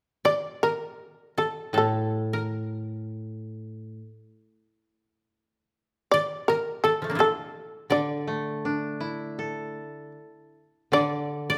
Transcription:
0.25 D5
0.63 A#4
1.38 A4
1.73 A2 A4
1.78 A4
2.33 A#4
6.11 D5
6.48 A#4
6.84 A4
7.02 F3 A3
7.10 A#3 D4
7.15 E4 F4 A4
7.20 A4
7.90 D3 D5
8.27 A3
8.65 D4
8.96 C#5
9.00 E4
9.10 C5
9.24 B4
9.38 A4 A#4
10.92 D3 D5
11.50 D5

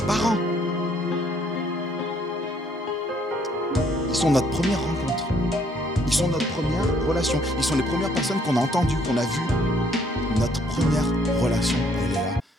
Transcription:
Already playing: C#3 D#3 F3 C4 C#4 D#4 F4 G4 A#4 C5 D#5 C6 C#6
0.00 G1 F4 G#4, closed hi-hat
0.11 closed hi-hat
0.18 D#3 G#3
0.22 F3 C4 G#5
0.27 F4
1.11 C4 D#4 G#4
1.55 C4
1.99 C4 D#4 G#4
2.43 D#4
2.87 G#4
3.09 G#4 C5
3.31 G4 A#4
3.53 F4 G#4
3.70 C#3 A#3
3.75 C2 C3 D#3 C4 G4 D#5 A#5 C6, kick, closed hi-hat, crash
3.79 G4
4.19 A#3 G5, closed hi-hat
4.63 A#3 D#4 G4, snare, closed hi-hat
5.08 A#1 F5, closed hi-hat
5.30 A#1, kick
5.52 A#3 D#4 G4 D#5, closed hi-hat
5.75 G1
5.96 G1 D#4, kick, closed hi-hat
6.18 C5
6.40 A#3 D#4 G4, snare, closed hi-hat
6.63 A#1
6.78 C3 A4
6.82 C2 C3 G#3 A#3 A#4 G5 A#5, kick, closed hi-hat
6.89 G4
7.28 C3 C5, closed hi-hat
7.72 A#3, closed hi-hat
8.16 A#3 D#4 G4, snare, closed hi-hat
8.61 C2, closed hi-hat
8.83 C2, kick
9.05 A#3 D#4 G4, closed hi-hat
9.27 A#1
9.47 A#1 C3 G#3 A#3 D#4, kick, closed hi-hat
9.51 G4
9.93 A#3 D#4 G4, snare, closed hi-hat
10.15 G1
10.36 G#1, kick, closed hi-hat
10.77 C#3 A#3 A#4 G#5
10.81 A#1 A#3 C#4, kick, closed hi-hat
10.86 G#4
11.25 C#4 C#5, closed hi-hat
11.69 C#4 G#4, snare, closed hi-hat
12.14 G#1 F5, closed hi-hat
12.36 G#1, kick

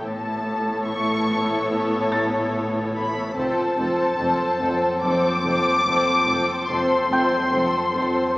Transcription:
0.02 A1 A2 B3 E4 A4 C#5 A5
0.86 C#6
2.12 A6
2.95 B5
3.35 F1 F2 C4 F4 A4 C5 A5, taiko
3.78 F1 F2 C4 F4 A4 C5
4.19 F1 F2 C4 F4 A4 C5
4.60 F1 F2 C4 F4 A4 C5, taiko
5.02 F1 F2 C4 F4 A4 C5 D6
5.44 F1 F2 C4 F4 A4 C5
5.86 F1 F2 C4 F4 A4 C5
6.28 F1 F2 C4 F4 A4 C5
6.69 F1 F2 C4 F4 A4 C5 C6
7.11 F1 F2 C4 F4 A4 C5 G5 G6
7.53 F1 F2 C4 F4 A4 C5
7.94 F1 F2 C4 F4 A4 C5

